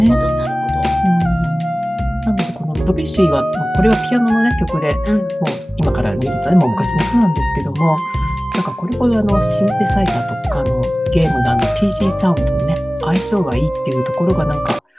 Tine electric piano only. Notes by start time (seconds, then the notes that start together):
0.04 C3 A#3 D4
0.10 F4 D#5
0.14 D#4
2.73 D#3 A#3 D#4
2.78 F#4 G#4 C#5
5.81 G3 F4 G4
5.86 A#4 C5
8.90 G3 F4 A4 A#4 C5
9.27 A#2 C#3 F3
9.32 D#4 G#4 A#4
9.41 C5
12.34 C3 C4 D#4
12.40 A#4 D5
14.29 C3 C4 D#4 A#4 C5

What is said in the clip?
なるほど、なるほど。うんなので、このドビュッシーは、これはピアノのね、曲で、うん。もう今から見るとね、もう昔の人なんですけども、なんかこれほどあの、シンセサイザーとかのゲームのあの PC サウンドのね、相性がいいっていうところがなんか。